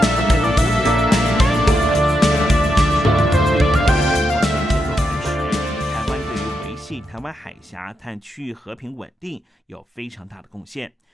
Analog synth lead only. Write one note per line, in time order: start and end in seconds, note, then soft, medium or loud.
0.02 0.45 E5 loud
0.44 0.59 D5 medium
0.58 1.40 E5 loud
1.40 3.29 D5 medium
3.34 3.63 C5 medium
3.61 3.77 D5 loud
3.75 3.90 F5 loud
3.89 4.31 G5 loud
4.30 4.45 F5 loud
4.44 4.90 E5 loud
4.91 5.00 E5 medium
4.98 7.73 D5 medium